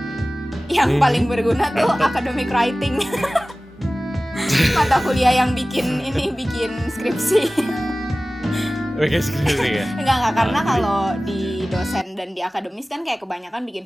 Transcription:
0.00 0.53 D2 medium
0.00 0.50 A3 medium
0.00 0.50 B3 medium
0.00 0.51 D4 medium
0.00 0.52 E4 medium
0.00 0.52 G4 medium
0.07 snare soft
0.18 kick medium
0.18 closed hi-hat medium
0.52 1.14 D#1 medium
0.52 snare medium
0.52 closed hi-hat medium
0.84 kick medium
0.84 closed hi-hat medium
1.16 1.80 E1 medium
1.16 1.48 G3 medium
1.16 1.48 B3 medium
1.16 1.49 D4 medium
1.16 kick medium
1.16 closed hi-hat medium
1.20 1.50 F#4 medium
1.50 1.88 F#4 medium
1.50 kick medium
1.50 closed hi-hat medium
1.69 2.09 G3 medium
1.69 2.09 B3 medium
1.69 2.10 D4 medium
1.73 2.11 E4 medium
1.83 2.46 D2 medium
1.83 2.20 B4 medium
1.83 snare loud
1.83 closed hi-hat medium
2.17 2.53 A4 medium
2.17 closed hi-hat medium
2.34 3.14 G3 medium
2.34 3.14 B3 medium
2.34 3.15 D4 medium
2.38 2.42 F#4 medium
2.45 3.19 G4 medium
2.49 3.12 B1 medium
2.49 3.16 D4 medium
2.49 closed hi-hat medium
2.83 kick medium
2.83 closed hi-hat medium
3.15 3.78 B1 medium
3.15 snare medium
3.15 closed hi-hat medium
3.49 closed hi-hat medium
3.79 4.44 C2 medium
3.79 4.11 G3 medium
3.79 4.12 B3 medium
3.79 4.12 D4 medium
3.79 4.49 E4 medium
3.79 kick medium
3.79 closed hi-hat medium
3.83 4.13 E4 medium
4.14 kick medium
4.14 closed hi-hat medium
4.32 4.72 G3 medium
4.32 4.73 B3 medium
4.32 4.73 D4 medium
4.36 4.74 G4 medium
4.47 5.10 E2 medium
4.47 5.13 B4 loud
4.47 snare loud
4.47 closed hi-hat medium
4.81 kick medium
4.81 closed hi-hat medium
4.98 5.77 G3 medium
4.98 5.78 B3 medium
4.98 5.79 D4 medium
4.98 5.79 G4 medium
5.13 5.76 D2 medium
5.13 6.09 G4 medium
5.13 kick medium
5.13 closed hi-hat medium
5.36 snare soft
5.46 kick medium
5.46 closed hi-hat medium
5.79 6.41 C2 medium
5.79 snare medium
5.79 closed hi-hat medium
6.12 kick medium
6.12 closed hi-hat medium
6.42 7.11 B1 medium
6.42 6.75 A3 medium
6.42 6.75 B3 medium
6.42 6.76 D#4 medium
6.42 kick loud
6.42 closed hi-hat medium
6.46 6.77 F#4 medium
6.46 6.69 B4 loud
6.68 7.09 A4 medium
6.78 kick medium
6.78 closed hi-hat medium
6.95 7.36 A3 medium
6.95 7.36 B3 medium
6.95 7.37 D#4 medium
6.95 7.38 A4 medium
7.08 7.73 A1 medium
7.08 7.15 C5 medium
7.08 snare loud
7.08 closed hi-hat medium
7.14 7.48 B4 loud
7.45 8.14 G4 medium
7.45 closed hi-hat medium
7.61 8.40 A3 medium
7.61 8.40 B3 medium
7.61 8.41 D#4 medium
7.61 7.69 F4 medium
7.71 8.46 F#5 medium
7.77 8.39 B1 medium
7.77 closed hi-hat medium
8.10 8.47 F#4 medium
8.10 kick medium
8.10 closed hi-hat medium
8.40 9.05 G#1 loud
8.40 8.97 A#3 medium
8.40 8.50 B3 medium
8.40 8.98 D#4 medium
8.40 8.99 F4 medium
8.40 closed hi-hat medium
8.44 9.01 C4 medium
8.44 8.97 F4 medium
8.44 snare loud
8.75 closed hi-hat medium
9.05 9.71 G1 loud
9.05 9.38 A3 medium
9.05 9.39 B3 medium
9.05 9.39 D4 medium
9.05 9.40 E4 medium
9.05 kick loud
9.05 closed hi-hat medium
9.11 9.29 D4 medium
9.32 9.46 E4 medium
9.41 10.12 F#4 loud
9.41 kick medium
9.41 closed hi-hat medium
9.59 10.00 A3 medium
9.59 10.00 B3 medium
9.59 10.01 D4 medium
9.59 closed hi-hat soft
9.63 10.02 G3 medium
9.74 10.37 A1 medium
9.74 snare loud
9.74 closed hi-hat medium
10.08 10.44 D4 medium
10.08 kick medium
10.08 closed hi-hat medium
10.26 10.38 A3 medium
10.26 10.40 B3 medium
10.26 10.41 D4 medium
10.26 10.41 E4 medium
10.38 11.03 D2 medium
10.38 11.46 G3 medium
10.38 11.47 A3 medium
10.38 11.48 C4 medium
10.38 11.48 E4 medium
10.38 kick medium
10.38 closed hi-hat medium
10.43 11.40 E4 medium
10.63 snare soft
10.74 kick medium
10.74 closed hi-hat medium
11.07 11.69 D#2 medium
11.07 closed hi-hat medium
11.27 snare soft
11.39 closed hi-hat medium
11.60 snare medium
11.70 12.01 E2 medium
11.70 12.01 G3 medium
11.70 12.01 B3 medium
11.70 12.01 D4 medium
11.70 12.01 B4 loud
11.70 kick loud
11.70 closed hi-hat medium
11.70 crash loud
11.74 12.01 F#4 medium

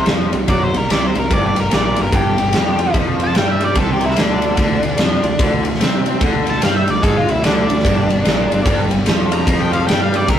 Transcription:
0.06 0.31 F2 medium
0.06 0.32 F3 medium
0.06 snare loud
0.06 ride medium
0.33 0.48 C2 medium
0.33 0.46 C3 medium
0.33 ride medium
0.48 0.72 F#2 loud
0.48 0.73 F#3 loud
0.48 0.64 D5 loud
0.48 kick loud
0.48 ride loud
0.64 0.77 C5 medium
0.74 0.89 C2 medium
0.74 0.87 C3 medium
0.74 0.90 A#4 medium
0.74 ride medium
0.90 1.14 C2 medium
0.90 1.15 C3 medium
0.90 1.04 D5 medium
0.90 snare loud
0.90 ride loud
1.07 1.18 C5 medium
1.15 1.30 C2 medium
1.15 1.28 C3 medium
1.15 1.31 A#4 medium
1.15 ride medium
1.31 1.55 G1 medium
1.31 1.56 G2 loud
1.31 1.46 D5 loud
1.31 kick loud
1.31 ride medium
1.47 1.59 D5 medium
1.56 1.72 G1 medium
1.56 1.69 G2 medium
1.56 ride medium
1.60 1.73 A#4 medium
1.71 1.96 A#1 medium
1.71 1.97 A#2 loud
1.71 1.85 D5 medium
1.71 snare loud
1.71 ride medium
1.86 1.99 D5 medium
1.96 2.12 G1 medium
1.96 2.10 G2 medium
1.96 ride medium
2.02 2.14 A#4 loud
2.12 2.36 G1 loud
2.12 2.38 G2 loud
2.12 2.93 G4 loud
2.12 kick loud
2.12 ride loud
2.38 2.53 G1 medium
2.38 2.51 G2 medium
2.38 ride medium
2.53 2.92 F2 medium
2.53 2.94 F3 loud
2.53 snare loud
2.53 ride medium
2.79 ride medium
2.94 3.32 F2 medium
2.94 3.35 F3 loud
2.94 kick loud
2.94 ride medium
3.20 ride medium
3.24 3.36 A5 loud
3.35 3.74 G2 medium
3.35 3.76 G3 medium
3.35 3.52 G5 medium
3.35 snare loud
3.35 ride medium
3.52 3.64 E5 medium
3.61 ride medium
3.65 3.77 D5 medium
3.75 4.14 C2 medium
3.75 4.16 C3 medium
3.75 3.91 A4 loud
3.75 kick loud
3.75 ride loud
3.92 4.05 G4 medium
4.01 ride medium
4.05 4.18 E4 medium
4.11 snare soft
4.16 4.56 D2 medium
4.16 4.57 D3 medium
4.16 snare loud
4.16 ride loud
4.20 4.32 D4 medium
4.33 5.51 D4 medium
4.42 ride medium
4.57 4.82 D2 medium
4.57 4.82 D3 loud
4.57 kick loud
4.57 ride loud
4.83 4.98 D2 medium
4.83 4.96 D3 medium
4.83 ride medium
4.98 5.23 F2 loud
4.98 5.23 F3 medium
4.98 snare loud
4.98 ride loud
5.24 5.39 D2 medium
5.24 5.37 D3 medium
5.24 ride medium
5.39 5.63 D2 medium
5.39 5.64 D3 loud
5.39 kick loud
5.39 ride loud
5.65 5.80 D2 medium
5.65 5.78 D3 medium
5.65 ride medium
5.74 snare soft
5.80 6.19 C3 medium
5.80 6.21 C4 loud
5.80 snare loud
5.80 ride loud
6.06 ride medium
6.21 6.59 D2 medium
6.21 6.62 D3 loud
6.21 kick loud
6.21 ride loud
6.47 6.63 A5 loud
6.47 ride medium
6.62 6.86 G2 medium
6.62 6.87 G3 medium
6.62 6.76 F5 medium
6.62 snare loud
6.62 ride loud
6.76 6.90 E5 medium
6.87 7.03 D2 medium
6.87 7.00 D3 medium
6.87 7.03 D5 loud
6.87 ride medium
7.02 7.27 G#2 medium
7.02 7.27 G#3 loud
7.02 7.16 A4 loud
7.02 kick loud
7.02 ride loud
7.17 7.30 F4 medium
7.29 7.43 D2 medium
7.29 7.41 D3 medium
7.29 7.44 E4 medium
7.29 ride medium
7.43 7.68 D2 medium
7.43 7.68 D3 loud
7.43 7.56 D4 medium
7.43 snare loud
7.43 ride medium
7.57 8.76 D4 medium
7.69 7.84 D2 medium
7.69 7.81 D3 medium
7.69 ride medium
7.79 snare soft
7.85 8.08 G1 medium
7.85 8.08 G2 loud
7.85 kick loud
7.85 ride loud
8.10 8.25 G1 medium
8.10 8.22 G2 medium
8.10 ride medium
8.25 8.50 A#1 loud
8.25 8.50 A#2 loud
8.25 snare loud
8.25 ride medium
8.51 8.65 G1 medium
8.51 8.63 G2 medium
8.51 ride medium
8.65 8.90 G1 medium
8.65 8.90 G2 loud
8.65 kick loud
8.65 ride loud
8.91 9.06 G1 medium
8.91 9.04 G2 medium
8.91 ride medium
9.06 9.45 F2 medium
9.06 9.45 F3 loud
9.06 snare loud
9.06 ride loud
9.32 9.60 A#5 medium
9.32 ride medium
9.46 9.86 F2 medium
9.46 9.88 F3 loud
9.46 kick loud
9.46 ride loud
9.60 9.73 G5 loud
9.73 9.87 F5 medium
9.73 ride medium
9.87 10.27 G2 medium
9.87 10.29 G3 loud
9.87 10.01 G5 loud
9.87 snare loud
9.87 ride loud
10.02 10.16 F5 medium
10.14 10.29 D5 medium
10.14 ride medium
10.27 10.38 C2 medium
10.27 10.38 C3 loud
10.27 10.38 A#4 loud
10.27 kick loud
10.27 ride medium

